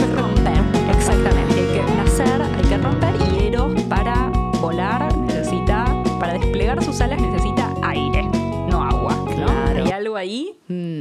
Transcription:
Already playing: F#3 A#3 D#4 F#4 A#4
0.00 B1 A#3 D#4 F#4 A#4
0.17 B1 F#3 A#3 D#4 F#4 B4, closed hi-hat
0.35 F#1 F#2 C#3 E3 A#3 C#4 E4 F#4 A#4, kick, closed hi-hat
0.55 F#1 G#3 E4, kick, closed hi-hat
0.65 E3 A#3 C#4 F#4
0.74 F#1 G#3 A#3 F#4 G#4, snare, closed hi-hat
0.93 F#1 E3 A#3 B3 C#4 F#4 G#4, kick, closed hi-hat
1.11 F#1 A#3 F#4 A#4, kick, closed hi-hat
1.21 E3 A#3 C#4 F#4
1.31 F#1 B3 G#4, kick, closed hi-hat
1.49 F#1 E3 A#3 C#4 F#4 A#4, snare, closed hi-hat
1.68 F#1 E3 A#3 C#4 E4 F#4 C#5, closed hi-hat
1.80 B3 B4
1.87 F#1 F#2 C#3 E3 A#3 C#4 F#4 A#4, closed hi-hat
2.06 F#1 F#3 D#4, kick, closed hi-hat
2.15 E3 A#3 C#4 F#4
2.25 F#1 A#3 F#4, snare, closed hi-hat
2.43 F#1 E3 A#3 B3 C#4 F#4 G#4, closed hi-hat
2.63 F#1 C#4 A#4, kick, snare
2.72 E3 A#3 C#4 F#4
2.82 F#1 D#4 B4, high tom
2.92 high tom
3.01 F#1 E3 A#3 C#4 F#4 A#4, mid tom
3.19 F#1 E3 A#3 C#4 E4 F#4 G#4 C#5, floor tom
3.30 floor tom
3.37 B1 A#3 F#4 A#4, kick, closed hi-hat
3.56 F#3 D#4 A#4, kick, closed hi-hat
3.67 B1
3.76 B1 A#3 F#4 G#4, snare, closed hi-hat
3.95 B1 B3 F#4 G#4, kick, closed hi-hat
4.14 B1 A#3 F#4, kick, closed hi-hat
4.33 B1 B3 F#4 G#4, kick, closed hi-hat
4.53 B1 D#4 A#4, snare, closed hi-hat
4.71 B1 D#4 B4, closed hi-hat
4.89 B1 A#3 F#4, closed hi-hat
5.10 F#3 D#4, kick, closed hi-hat
5.20 B1
5.28 B1 A#3 D#4 F#4, snare, closed hi-hat
5.47 B1 B3 F#4 G#4, closed hi-hat
5.67 B1 A#3 F#4, kick, closed hi-hat
5.85 B1 B3 F#4 G#4, kick, closed hi-hat
6.04 B1 D#4 F#4 A#4, snare, closed hi-hat
6.23 B1 D#4 G#4 B4, closed hi-hat
6.41 F#1 A#3 F#4 A#4, kick, closed hi-hat
6.61 G#3 E4, kick, closed hi-hat
6.71 F#1
6.80 F#1 A#3 F#4 G#4, snare, closed hi-hat
7.00 F#1 B3 G#4, kick, closed hi-hat
7.17 F#1 A#3 F#4, kick, closed hi-hat
7.37 F#1 B3 F#4 G#4, kick, closed hi-hat
7.57 F#1 C#4 A#4, snare, closed hi-hat
7.76 F#1 E4 C#5, closed hi-hat
7.95 F#1 A#3 F#4, closed hi-hat
8.13 G#3 E4, kick, closed hi-hat
8.24 F#1
8.33 F#1 A#3 E4 F#4, snare, closed hi-hat
8.52 F#1 B3 G#4, closed hi-hat
8.70 F#1 A#3 F#4, kick, closed hi-hat
8.89 F#1 B3 F#4 G#4, kick, closed hi-hat
9.08 F#1 C#4 A#4, snare, closed hi-hat
9.27 F#1 E4 G#4 C#5, closed hi-hat
9.46 B1 B2 F#3 A#3 D#4 F#4 A#4, kick, closed hi-hat
9.66 F#3 D#4, kick, closed hi-hat
9.76 B1 A#3 D#4 F#4
9.85 B1 A#3 F#4 G#4, snare, closed hi-hat

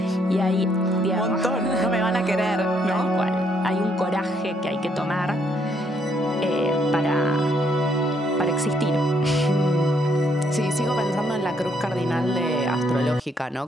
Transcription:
Already playing: F#3 A3 E4 F#4 C#5 A5
0.20 F#5
1.23 D#5
1.60 C#5
2.75 F#3
3.14 G#5
3.91 G#3
4.32 D3 B5
4.52 D4
4.90 F#4 B4 E5
5.46 A3
10.03 F#3
10.41 B2 D#5
10.74 B3
10.79 C#5
11.17 G#3
11.62 D#5
12.10 C#5
12.68 A3

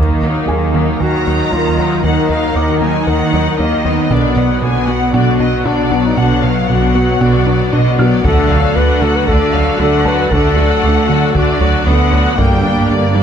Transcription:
Already playing: D#2 D#3 F#3 A#3 D#4 A#4 D#5
0.23 D#2 F#3 D#4
0.47 D#2 D#3 A#3 G#4 G#5
0.74 D#3 F#3 A#3 D#4
1.00 D#2 D#3 A#3 F#4 A#5
1.26 D#2 F#3 D#4
1.52 D#2 D#3 F#3 A#3 F4
1.78 D#2 F#3 D#4 F#5
2.03 D#2 D#3 A#3 D#4 F#5
2.29 D#2 F#3 D#4 F5
2.55 D#2 D#3 A#3 F#5 D6
2.81 D#3 F#3 A#3 D#4 G#5
3.07 D#2 D#3 A#3 D#4 F#5
3.33 D#2 F#3 D#4 D#5
3.58 D#2 D#3 F#3 A#3 D#5
3.85 D#2 F#3 B3 D#4
4.10 B1 B2 D3 F#3 B3 D4 F#4 D5 F#5, taiko
4.36 B2 F#3 B3 D5 F#5
4.62 B1 B2 D3 D4 G#5
4.87 F#3 B3 F#4 F#5
5.13 B1 B2 D3 B3 D4 F#4 D5
5.39 B2 F#3 B3 D4 D#5
5.64 B1 B2 D3 D4 D5
5.91 B2 F#3 B3 D4
6.05 D#4
6.17 B1 B2 D3 B3 D4 F#5
6.43 B2 F#3 B3 F5
6.69 B1 B2 D3 D4 F#4 F#5
6.95 F#3 B3 F#4
7.21 B1 B2 D3 B3 D4 D5
7.46 B2 F#3 B3 D4
7.72 B1 B2 D3 D4 D#5
7.99 B2 F#3 B3 D4 F#4 D5 F6
8.24 D2 D3 A3 D4 F#4 A4 D5 F#5, taiko
8.50 D2 F#3 F#4 F5
8.75 D2 D3 A3 D4 B4 F#5
9.02 D3 F#3 A3 F#4 A4
9.16 B4
9.28 D2 D3 A3 D4 A4 D5, taiko
9.54 D2 F#3 F#4 F5
9.79 D2 D3 F#3 A3 D4 A4 F#5
10.05 D2 F#3 F#4 B4 A5
10.20 B4
10.31 D2 D3 A3 D4 A4 F#5, taiko
10.57 D2 F#3 F#4
10.83 D2 D3 A3 D4
11.09 D3 F#3 A3 F#4
11.34 D2 D3 A3 D4 F#4 D5, taiko
11.60 D2 F#3 F#4
11.86 D2 D3 F#3 A3 B3 D4 F#5
12.12 D2 F#3 F#4
12.38 G1 G2 D3 G3 A#3 D4 G4 D5 G5, taiko
12.64 G2 G3 D4
12.89 G1 G2 D3 A#3 D5
13.15 G3 D4

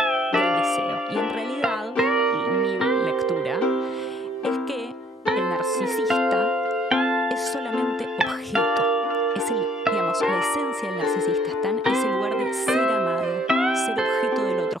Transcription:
Already playing: D4 F4 G4 A#4 C5
0.00 E5 G5
0.32 D4 F4 G4 A#4 D5 F5
1.14 D4 F4 G4 A#4
1.22 E5
1.62 D4 F4 A#4 C5 E5
1.95 C4 E4 G4 A#4 D5
2.45 C4 E4 A#4
2.79 C4 E4 G4 A#4 C5
3.61 C4 E4 G4 A#4
4.43 C4 E4 G4 A#4
5.25 C4 F4 A4 C5
5.73 C4 F4 C5
5.89 A#4
6.09 C4 F4 A4 C5 F5
6.91 C4 F4 A4 C5 F5 A5
7.73 C4 F4 A4 C5
8.21 C4 F4 C5 E5 G5
8.55 D4 F4 G4 A#4 D5 F5
9.03 D4 F4 A#4
9.37 D4 F4 G4 A#4
9.85 D4 F4 A#4 C5 E5
10.20 D4 F4 G4 A#4 D5
10.24 A#4
11.01 D4 F4 G4 A4
11.08 C5
11.50 D4 F4
11.84 C4 E4 G4 A#4 C5
12.32 C4 E4 A#4
12.46 A#4
12.66 C4 E4 G4 A#4 C5 E5
13.28 D5
13.49 C4 E4 G4 E5 G5
13.98 A4 C5
14.31 C4 E4 G4

